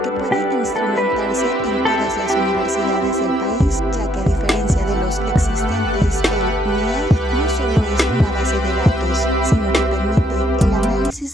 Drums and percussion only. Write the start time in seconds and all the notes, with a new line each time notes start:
3.60 kick
4.26 kick
4.49 snare
4.70 kick
5.36 kick
6.02 kick
6.24 snare
7.11 kick
7.77 kick
7.99 snare
8.20 kick
8.86 kick
9.52 kick
9.75 snare
10.17 kick
10.61 kick, closed hi-hat
10.83 closed hi-hat
11.05 closed hi-hat